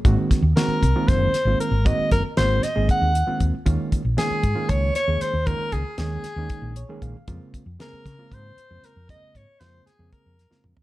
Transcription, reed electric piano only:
X:1
M:7/8
L:1/16
Q:1/4=116
K:Bbm
V:1 name="Reed electric piano"
z12 z2 | z12 z2 | z12 z2 | z8 z2 d2 f2 |
z12 z2 | z12 z2 |]
V:2 name="Reed electric piano"
[E,A,B,CG]3 z [E,A,B,CG]2 z [E,A,B,CF]3 z [E,A,B,CF]2 z | [E,A,B,CG]3 z [E,A,B,CG]2 z [E,A,B,CA]3 z [E,A,B,CF]2 z | [E,A,B,DF]3 z [E,A,B,DF]2 z [E,A,B,DF]3 z [E,A,B,DA]2 z | [E,A,B,DF]3 z [E,A,B,DA]2 z [E,A,B,DE]3 z [E,A,B,DA]2 z |
[D,A,B,CF]3 z [D,A,B,CA]2 z [D,A,B,CF]3 z [D,A,B,CF]2 z | [D,A,B,CF]3 z [D,A,B,CF]2 z [D,A,B,CA]3 z [D,A,B,CF]2 z |]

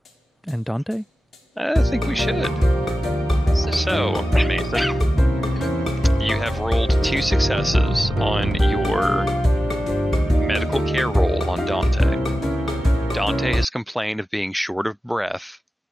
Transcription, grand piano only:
X:1
M:4/4
L:1/8
Q:"Swing" 1/4=141
K:Bb
V:1 name="Grand piano"
z8 | [FGBd] z [FGBd] z [FGBc] z [FGBd] z | [EFGd] z [EFGd] z [EFGd] z [EFGf] z | [_D=EBc] z [DEBc] z [DEBc] z3 |
[EFGB] z [EFGB] z [EFGB] z [EFGB] z | [DFGB] z [DFGB] z [DFGc] z [DFGc] z | [EFGd] z [EFGA] z [EFGd] z [EFGf] z | [_D=EBc] z [DEB_d] z [DEBd] z [DEBd] z |]
V:2 name="Grand piano"
z8 | B,,3 z4 z | E,3 z4 z | C,3 z2 [=eb] [_dg] [Gc]- |
[Gc] z6 z | B,,3 z4 z | E,3 z4 z | C,3 z4 z |]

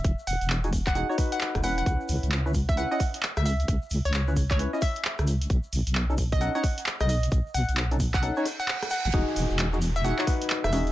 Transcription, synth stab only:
X:1
M:4/4
L:1/16
Q:"Swing 16ths" 1/4=132
K:E
V:1 name="Synth stab"
z4 z [DFG] z2 [DFG] [DFc] [DFB]4 [CEB]2- | [CEB]4- [CEB] [CEB] z2 [CEB] [CEd] z6 | z4 z [CEB] z2 [CEB] [CEd] z6 | z4 z [CDA] z2 [CDA] [CDc] z6 |
z4 z [CDA] z2 [CDA] [CDc] z6 | [DFG]4- [DFG] [DFG] z2 [DFG] [DFc] [DFB]4 [DFG]2 |]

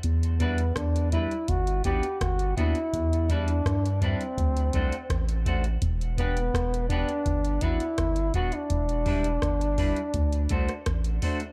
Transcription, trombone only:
X:1
M:4/4
L:1/16
Q:1/4=83
K:Em
V:1 name="Trombone"
z2 B,2 D2 E2 F2 G2 F2 E2- | E2 D4 C8 z2 | z2 B,4 D4 E4 F D- | D12- D2 z2 |]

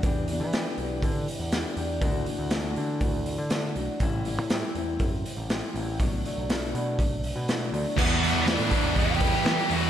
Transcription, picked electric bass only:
X:1
M:4/4
L:1/16
Q:1/4=121
K:Em
V:1 name="Picked electric bass" clef=bass
E,,3 E,2 z B,,,2 D,2 z E,,2 z E,,2 | D,,2 z D,,3 D,2 D,,3 D,3 B,,, z | A,,,3 A,,2 z E,,2 F,,2 z A,,,2 z A,,,2 | B,,,2 z B,,,3 B,,2 B,,,3 B,,3 D,, z |
E,,3 E,,2 A,, z E,,3 E,, z E, z E,,2 |]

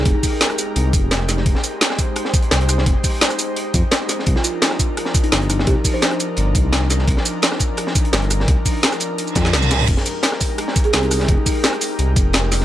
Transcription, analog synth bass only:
X:1
M:4/4
L:1/16
Q:1/4=171
K:Fm
V:1 name="Analog synth bass" clef=bass
F,,, z6 z C,,2 F,,, F,,,4- F,,, | F,,, z8 z3 C,,4 | F,,, z8 z F,, z4 z | C,, z8 z3 G,,,4 |
C,, z6 z G,,,2 C,, C,,4- C,, | C,, z8 z3 G,,,4 | C,, z8 z F,,2 C,,4 | F,,, z8 z3 C,,4 |
F,,, z6 z C,,2 F,,, F,,,4- F,,, |]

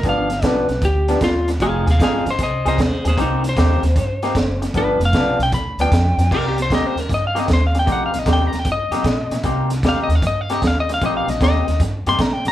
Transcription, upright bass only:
X:1
M:4/4
L:1/8
Q:"Swing" 1/4=153
K:Cm
V:1 name="Upright bass" clef=bass
G,,,2 =B,,, B,,, D,,2 E,,2 | F,,, E,, A,,, A,,, C,, C,, E,, E,, | C,,2 E,, E,, G,,2 ^F,,,2 | G,,, F,,, =B,,, B,,, D,, D,, F,, F,, |
C,,2 E,, E,, G,,2 E,,2 | B,,, B,,, E,, E,, G,, G,, B,, B,, | C,,2 E,, E,, G,,2 E,,2 | B,,, B,,, E,, E,, G,, G,, B,, A,,, |]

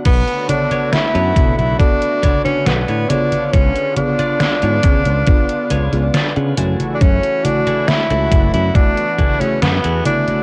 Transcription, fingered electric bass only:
X:1
M:4/4
L:1/16
Q:1/4=69
K:Bdor
V:1 name="Fingered electric bass" clef=bass
B,,, z4 F,, B,, B,,, z4 B,,, A,, z2 | C,, z4 G,, C, C,, z2 C,, C,, z C, F,, z | F,, z4 C,, F,,, F,, z4 F,, E,, z2 |]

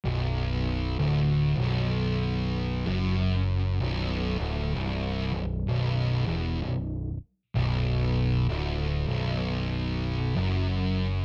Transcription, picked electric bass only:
X:1
M:4/4
L:1/8
Q:"Swing" 1/4=64
K:Bm
V:1 name="Picked electric bass" clef=bass
B,,,,2 D,,, B,,,,3 F,,,2 | B,,,, D,,, =C,,, B,,,, B,,,, E,,, B,,,, z | B,,,,2 D,,, B,,,,3 F,,,2 |]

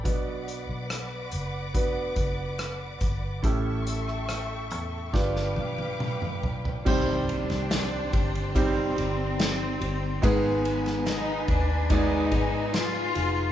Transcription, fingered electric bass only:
X:1
M:4/4
L:1/16
Q:1/4=71
K:Glyd
V:1 name="Fingered electric bass" clef=bass
B,,,3 B,,,3 F,,,4 F,,,4 G,,,2 | A,,,6 E,,2 G,,,2 B,,,4 B,,,2 | [K:Cm] C,,3 C,,3 G,,,4 G,,,4 G,,,2 | A,,,6 E,,4 A,,4 F,,,2 |]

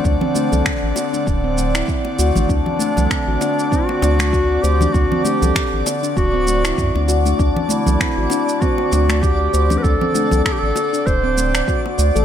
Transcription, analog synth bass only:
X:1
M:4/4
L:1/16
Q:"Swing 16ths" 1/4=98
K:Dmix
V:1 name="Analog synth bass" clef=bass
D,, z2 C,, z A,,, z2 D,,,4 z2 D,, A,,, | D,, z2 C,, z A,,, z4 D,,4 D,, z | D,, z2 C,, z A,,, z2 D,,,4 F,, D,,3 | D,, z2 C,, z A,,, z4 D,,4 D,, z |
D,, z2 C,, z A,,, z2 D,,,4 z2 D,, A,,, |]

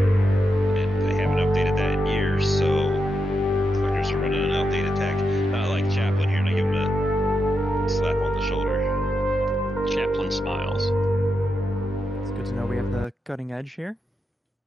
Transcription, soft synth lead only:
X:1
M:4/4
L:1/8
Q:1/4=55
K:Gm
V:1 name="Soft synth lead"
A4 G2 G2 | G3 z A2 B2 | c2 B B4 z |]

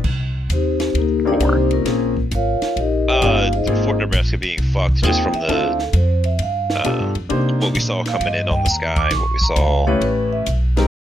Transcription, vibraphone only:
X:1
M:4/4
L:1/8
Q:"Swing" 1/4=132
K:Cdor
V:1 name="Vibraphone"
z2 [CEGc]2 [B,EGB] [Dd] [CEGc] [B,^CFB]- | [B,^CFB] z [FB_df]2 [EGBe] [Gdeg] [Ff] [E_A=ce]- | [E_Ace] z4 z g =e | f A c =e f2 z2 |
z3 f e g b d' | _d' b f _d =B =e z2 |]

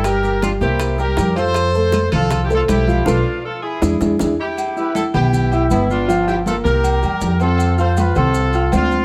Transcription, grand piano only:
X:1
M:4/4
L:1/8
Q:1/4=159
K:Ephr
V:1 name="Grand piano"
[G,Gg]2 [G,Gg] [_B,_Bc]2 [G,Gg] [G,Gg] [F,Ff]- | [F,Ff] [A,Ac]2 [F,Ff]2 [A,Ac]2 [F,Ff] | [FAB] z3 [DE^G] [DEG] [DEG] z | z [Eee']2 [B,Bb]2 [Eee'] [B,Bb]2 |
[F,Ff]2 [_B,_B_b] [B,Bb]2 [G,Gg]2 [Ccc']- | [Ccc'] [Fff']2 [Ccc']2 [Fff'] [Ccc']2 |]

